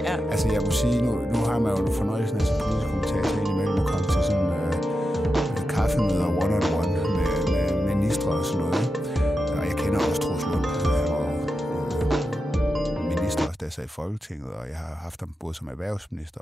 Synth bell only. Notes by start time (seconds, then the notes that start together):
2.61 D6
3.45 C6
3.66 D6
3.88 D#6
4.09 D6
5.99 C6
6.83 A#5
7.05 C6
7.26 D6
7.47 C6
8.31 D6
9.37 D6
10.21 C6
10.42 D6
10.64 D#6
10.85 D6
12.75 C6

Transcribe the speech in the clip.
Ja. Altså, jeg må sige, nu, nu har man jo fornøjelsen af som politisk kommentator indimellem at komme til sådan øh, øh, kaffemøder one-on-one med, med ministre og sådan noget. Ikke? Øh, og jeg kender også Troels Lund. Øh, han var øh, minister også, da jeg sad i Folketinget, og jeg har haft ham både som erhvervsminister